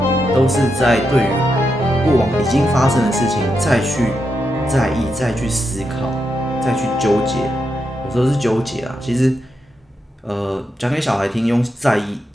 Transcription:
Already playing: F#1 F#2 D3 A3 D4 F#4
0.03 C4 C5 C6
0.23 A#3 D4 G4
0.28 G1 G2 A#3 A#4 A#5
0.54 G#3 G#4 G#5
0.75 C2 C3 A#3 C4 E4 G5
0.79 C3 E3 G3 G4
0.92 F3 F4 F5
1.04 G3 G4 G5
1.29 C2 A#3 A#4 A#5
1.55 G#3 G#4 G#5
1.76 G#3 C4 F4
1.81 F1 F2 F3 G3 G4 G5
2.06 F3 F4 F5
2.28 F1 G#3 D4 F4 G#5
2.33 F2 F3 G#3 G#4
2.45 G3 G4 G5
2.58 G#3 G#4 G#5
2.85 G#1 G#2 A#3 A#4 A#5
3.12 G#3 G#4 G#5
3.37 G1 G2 D3 B3 F4 G4 G5
3.41 G3
3.54 F3 F4 F5
3.68 D3 D4 D5
3.94 C2 C3 D#3 C4 D#4 C5
4.05 D5
4.14 C5
4.24 D5
4.33 C5
4.42 D5
4.52 D2 D3 C5
4.60 D5
4.70 C5
4.79 D5
4.88 C5
4.98 D5
5.07 C5
5.16 A#1 A#2
5.79 C2 C3 E3 C4 C5
5.86 G3
5.93 C4
6.00 E4
6.07 C5

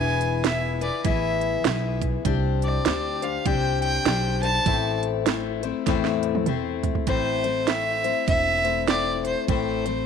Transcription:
Already playing: E1 E3 B3 E4 G#4 B4 G#5
0.21 closed hi-hat
0.44 B3 E4 G#4 B4 E5, snare, closed hi-hat
0.81 E4 G#4 B4 D5, closed hi-hat
1.04 A1 E3 B3 E4 G#4 B4 E5, kick, closed hi-hat
1.41 closed hi-hat
1.64 B1 B3 E4 G#4 B4, snare, closed hi-hat
2.02 kick, closed hi-hat
2.25 C2 C4 D4 G4 C5, kick, closed hi-hat
2.62 D5, closed hi-hat
2.85 D2 C4 D4 G4 C5, snare, closed hi-hat
3.22 D4 G4 C5 F5, closed hi-hat
3.46 C2 C4 D4 G4 C5 G5, kick, closed hi-hat
3.82 G5, closed hi-hat
4.05 B1 C4 D4 G4 C5, snare, closed hi-hat
4.43 D4 G4 C5 A5, closed hi-hat
4.66 A1 A2 E3 A3 C4 E4 C5, kick, closed hi-hat
5.03 closed hi-hat
5.26 A3 C4 E4 C5, snare, closed hi-hat
5.63 A3 C4 E4 C5, closed hi-hat
5.87 E2 A2 E3 A3 C4 E4 C5, kick, snare, closed hi-hat
6.05 snare
6.23 closed hi-hat
6.35 high tom
6.46 A3 C4 E4 C5, closed hi-hat, mid tom
6.83 closed hi-hat, floor tom
6.95 floor tom
7.07 A1 A2 E3 A3 C4 E4 C5, kick, closed hi-hat
7.44 A3 C4 E4 C5, closed hi-hat
7.67 A3 C4 E4 C5 E5, snare, closed hi-hat
8.04 A3 C4 E4 C5, closed hi-hat
8.28 E1 E5, kick, closed hi-hat
8.64 A3 C4 E4 C5, closed hi-hat
8.87 A3 C4 E4 C5 D5, snare, closed hi-hat
9.25 C5, closed hi-hat
9.48 A1 A2 E3 A3 C4 E4 C5, kick, closed hi-hat
9.85 A3 C4 E4 C5, closed hi-hat

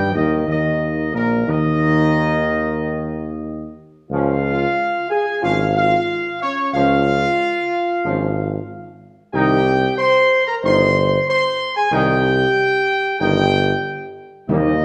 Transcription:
Already playing: G2 G3 G4 G5
0.13 D#2 D#3 D#4 D#5
0.46 D#2 D#3 D#4 D#5
1.13 A#1 A#2 A#3 A#4
1.47 D#2 D#3 D#4 D#5
4.10 C#2 F3 C#4 F4 F5
5.10 G#4 G#5
5.41 G#1 F3 C#4 F4 F5
5.76 F4 F5
6.41 C#4 C#5
6.73 C#2 F3 C#4 F4 F5
8.04 G#1 F3 C#4
9.33 C2 D#3 D#4 G4 G5
9.98 C5 C6
10.47 A#4 A#5
10.63 G1 D#3 D#4 C5 C6
11.28 C5 C6
11.76 G#4 G#5
11.91 C2 D#3 D#4 G4 G5
13.20 G1 D#3 D#4 G4 G5
14.48 D#2 D#3 G3 A#3 D#4 D#5

